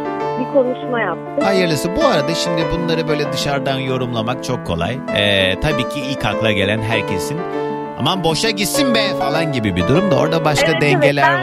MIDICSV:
0, 0, Header, 1, 2, 480
1, 0, Start_track
1, 0, Tempo, 602410
1, 1124, Time_signature, 3, 2, 24, 8
1, 2085, Tempo, 619835
1, 4485, Tempo, 607287
1, 7845, Tempo, 626305
1, 8707, End_track
2, 0, Start_track
2, 0, Title_t, "Grand piano"
2, 0, Program_c, 0, 0
2, 0, Control_c, 0, 64, 127
2, 0, Note_on_c, 0, 50, 75
2, 0, Note_on_c, 0, 57, 59
2, 0, Note_on_c, 0, 62, 55
2, 0, Note_on_c, 0, 69, 97
2, 38, Note_on_c, 0, 65, 59
2, 38, Note_on_c, 0, 67, 87
2, 117, Note_off_c, 0, 62, 0
2, 157, Note_off_c, 0, 50, 0
2, 159, Note_off_c, 0, 69, 0
2, 159, Note_on_c, 0, 69, 99
2, 163, Note_off_c, 0, 67, 0
2, 169, Note_on_c, 0, 50, 69
2, 173, Control_c, 0, 64, 0
2, 184, Note_off_c, 0, 57, 0
2, 236, Note_off_c, 0, 65, 0
2, 292, Note_on_c, 0, 57, 54
2, 412, Note_on_c, 0, 62, 62
2, 483, Note_off_c, 0, 57, 0
2, 530, Note_on_c, 0, 65, 66
2, 602, Note_off_c, 0, 62, 0
2, 641, Note_off_c, 0, 50, 0
2, 653, Note_on_c, 0, 50, 73
2, 721, Note_off_c, 0, 65, 0
2, 771, Note_on_c, 0, 57, 56
2, 883, Note_off_c, 0, 69, 0
2, 892, Note_on_c, 0, 62, 65
2, 960, Note_off_c, 0, 57, 0
2, 1006, Note_on_c, 0, 65, 63
2, 1080, Note_off_c, 0, 62, 0
2, 1112, Note_off_c, 0, 50, 0
2, 1122, Note_on_c, 0, 76, 120
2, 1124, Note_off_c, 0, 65, 0
2, 1125, Note_on_c, 0, 57, 83
2, 1243, Note_on_c, 0, 60, 67
2, 1272, Control_c, 0, 64, 127
2, 1366, Note_on_c, 0, 64, 65
2, 1433, Note_off_c, 0, 60, 0
2, 1484, Note_on_c, 0, 69, 64
2, 1554, Note_off_c, 0, 64, 0
2, 1593, Note_off_c, 0, 57, 0
2, 1599, Note_off_c, 0, 76, 0
2, 1600, Note_on_c, 0, 74, 115
2, 1605, Note_on_c, 0, 57, 72
2, 1674, Note_off_c, 0, 69, 0
2, 1718, Note_on_c, 0, 60, 58
2, 1846, Note_on_c, 0, 64, 59
2, 1912, Note_off_c, 0, 60, 0
2, 1956, Note_on_c, 0, 69, 65
2, 1960, Note_on_c, 0, 72, 102
2, 1962, Note_off_c, 0, 74, 0
2, 2038, Note_off_c, 0, 64, 0
2, 2072, Note_off_c, 0, 57, 0
2, 2079, Note_on_c, 0, 71, 103
2, 2081, Note_off_c, 0, 69, 0
2, 2083, Note_off_c, 0, 72, 0
2, 2086, Note_on_c, 0, 50, 78
2, 2095, Control_c, 0, 64, 0
2, 2206, Note_on_c, 0, 59, 55
2, 2229, Control_c, 0, 64, 127
2, 2330, Note_on_c, 0, 62, 53
2, 2397, Note_off_c, 0, 59, 0
2, 2441, Note_off_c, 0, 71, 0
2, 2445, Note_on_c, 0, 74, 78
2, 2450, Note_on_c, 0, 65, 50
2, 2518, Note_off_c, 0, 62, 0
2, 2550, Note_off_c, 0, 50, 0
2, 2564, Note_off_c, 0, 74, 0
2, 2567, Note_off_c, 0, 65, 0
2, 2569, Note_on_c, 0, 72, 84
2, 2570, Control_c, 0, 64, 0
2, 2577, Note_on_c, 0, 52, 70
2, 2692, Note_on_c, 0, 57, 52
2, 2720, Control_c, 0, 64, 127
2, 2815, Note_on_c, 0, 60, 48
2, 2880, Note_off_c, 0, 57, 0
2, 2933, Note_on_c, 0, 64, 48
2, 3002, Note_off_c, 0, 60, 0
2, 3048, Note_off_c, 0, 52, 0
2, 3060, Note_on_c, 0, 52, 58
2, 3121, Note_off_c, 0, 64, 0
2, 3173, Note_on_c, 0, 57, 46
2, 3294, Note_on_c, 0, 60, 48
2, 3360, Note_off_c, 0, 57, 0
2, 3415, Note_on_c, 0, 64, 51
2, 3481, Note_off_c, 0, 60, 0
2, 3517, Note_off_c, 0, 52, 0
2, 3526, Note_off_c, 0, 72, 0
2, 3529, Note_off_c, 0, 64, 0
2, 3530, Note_on_c, 0, 52, 65
2, 3533, Control_c, 0, 64, 0
2, 3650, Note_on_c, 0, 56, 47
2, 3661, Control_c, 0, 64, 127
2, 3767, Note_on_c, 0, 59, 48
2, 3838, Note_off_c, 0, 56, 0
2, 3885, Note_on_c, 0, 64, 41
2, 3957, Note_off_c, 0, 59, 0
2, 3992, Note_off_c, 0, 52, 0
2, 3992, Note_on_c, 0, 76, 108
2, 3999, Note_on_c, 0, 57, 65
2, 4004, Note_off_c, 0, 64, 0
2, 4013, Control_c, 0, 64, 0
2, 4115, Note_off_c, 0, 57, 0
2, 4127, Note_on_c, 0, 57, 52
2, 4163, Control_c, 0, 64, 127
2, 4241, Note_on_c, 0, 60, 51
2, 4317, Note_off_c, 0, 57, 0
2, 4365, Note_on_c, 0, 64, 51
2, 4434, Note_off_c, 0, 60, 0
2, 4477, Note_off_c, 0, 76, 0
2, 4478, Note_on_c, 0, 74, 99
2, 4485, Note_on_c, 0, 57, 66
2, 4489, Control_c, 0, 64, 0
2, 4556, Note_off_c, 0, 64, 0
2, 4589, Note_off_c, 0, 57, 0
2, 4601, Note_on_c, 0, 57, 48
2, 4723, Note_on_c, 0, 60, 55
2, 4795, Note_off_c, 0, 57, 0
2, 4848, Note_on_c, 0, 64, 57
2, 4915, Note_off_c, 0, 60, 0
2, 4961, Note_off_c, 0, 74, 0
2, 4963, Note_on_c, 0, 72, 99
2, 4968, Note_on_c, 0, 57, 61
2, 5038, Note_off_c, 0, 64, 0
2, 5075, Note_off_c, 0, 57, 0
2, 5087, Note_on_c, 0, 57, 54
2, 5204, Note_on_c, 0, 60, 59
2, 5278, Note_off_c, 0, 57, 0
2, 5320, Note_on_c, 0, 69, 80
2, 5322, Note_on_c, 0, 64, 50
2, 5325, Note_off_c, 0, 72, 0
2, 5398, Note_off_c, 0, 60, 0
2, 5438, Note_on_c, 0, 71, 109
2, 5444, Note_off_c, 0, 69, 0
2, 5445, Note_off_c, 0, 64, 0
2, 5446, Note_on_c, 0, 50, 74
2, 5562, Note_on_c, 0, 69, 90
2, 5563, Note_off_c, 0, 71, 0
2, 5567, Note_on_c, 0, 57, 56
2, 5605, Control_c, 0, 64, 127
2, 5687, Note_on_c, 0, 62, 58
2, 5761, Note_off_c, 0, 57, 0
2, 5797, Note_on_c, 0, 67, 81
2, 5802, Note_on_c, 0, 65, 54
2, 5806, Note_off_c, 0, 69, 0
2, 5881, Note_off_c, 0, 62, 0
2, 5912, Note_off_c, 0, 50, 0
2, 5917, Note_on_c, 0, 69, 90
2, 5924, Note_off_c, 0, 67, 0
2, 5924, Note_on_c, 0, 50, 68
2, 5937, Control_c, 0, 64, 0
2, 5998, Note_off_c, 0, 65, 0
2, 6048, Note_on_c, 0, 57, 51
2, 6170, Note_on_c, 0, 62, 59
2, 6241, Note_off_c, 0, 57, 0
2, 6285, Note_on_c, 0, 65, 61
2, 6361, Note_off_c, 0, 62, 0
2, 6397, Note_off_c, 0, 50, 0
2, 6408, Note_on_c, 0, 50, 71
2, 6479, Note_off_c, 0, 65, 0
2, 6529, Note_on_c, 0, 57, 61
2, 6642, Note_off_c, 0, 69, 0
2, 6650, Note_on_c, 0, 62, 61
2, 6721, Note_off_c, 0, 57, 0
2, 6766, Note_on_c, 0, 65, 54
2, 6841, Note_off_c, 0, 62, 0
2, 6873, Note_off_c, 0, 50, 0
2, 6878, Note_on_c, 0, 73, 106
2, 6886, Note_off_c, 0, 65, 0
2, 6889, Note_on_c, 0, 49, 80
2, 7006, Note_on_c, 0, 61, 60
2, 7047, Control_c, 0, 64, 127
2, 7127, Note_on_c, 0, 57, 54
2, 7196, Note_off_c, 0, 61, 0
2, 7239, Note_off_c, 0, 73, 0
2, 7243, Note_on_c, 0, 78, 101
2, 7246, Note_on_c, 0, 64, 55
2, 7316, Note_off_c, 0, 57, 0
2, 7348, Note_off_c, 0, 49, 0
2, 7351, Note_on_c, 0, 76, 89
2, 7360, Note_on_c, 0, 49, 63
2, 7362, Note_off_c, 0, 78, 0
2, 7373, Control_c, 0, 64, 0
2, 7435, Note_off_c, 0, 64, 0
2, 7474, Note_on_c, 0, 61, 56
2, 7590, Note_on_c, 0, 57, 55
2, 7669, Note_off_c, 0, 61, 0
2, 7713, Note_on_c, 0, 74, 97
2, 7715, Note_off_c, 0, 76, 0
2, 7717, Note_on_c, 0, 64, 62
2, 7787, Note_off_c, 0, 57, 0
2, 7825, Note_off_c, 0, 49, 0
2, 7832, Note_on_c, 0, 73, 100
2, 7837, Note_off_c, 0, 74, 0
2, 7839, Note_off_c, 0, 64, 0
2, 7839, Note_on_c, 0, 50, 72
2, 7952, Note_on_c, 0, 69, 81
2, 7954, Note_off_c, 0, 73, 0
2, 7957, Note_on_c, 0, 59, 51
2, 7975, Control_c, 0, 64, 127
2, 8069, Note_on_c, 0, 71, 90
2, 8074, Note_off_c, 0, 69, 0
2, 8075, Note_on_c, 0, 62, 51
2, 8147, Note_off_c, 0, 59, 0
2, 8192, Note_off_c, 0, 71, 0
2, 8198, Note_on_c, 0, 69, 67
2, 8201, Note_on_c, 0, 66, 47
2, 8267, Note_off_c, 0, 62, 0
2, 8302, Note_off_c, 0, 50, 0
2, 8308, Note_on_c, 0, 68, 81
2, 8314, Note_on_c, 0, 52, 63
2, 8318, Note_off_c, 0, 69, 0
2, 8319, Note_off_c, 0, 66, 0
2, 8326, Control_c, 0, 64, 0
2, 8438, Note_on_c, 0, 59, 51
2, 8476, Control_c, 0, 64, 127
2, 8565, Note_on_c, 0, 64, 47
2, 8632, Note_off_c, 0, 59, 0
2, 8679, Note_on_c, 0, 59, 50
2, 8707, Note_off_c, 0, 52, 0
2, 8707, Note_off_c, 0, 59, 0
2, 8707, Note_off_c, 0, 64, 0
2, 8707, Note_off_c, 0, 68, 0
2, 8707, End_track
0, 0, End_of_file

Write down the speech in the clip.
bir konuşma yaptık. Hayırlısı. Bu arada şimdi bunları böyle dışarıdan yorumlamak çok kolay. Ee, tabii ki ilk akla gelen herkesin aman boşa gitsin be falan gibi bir durum da orada başka evet, dengeler evet, ben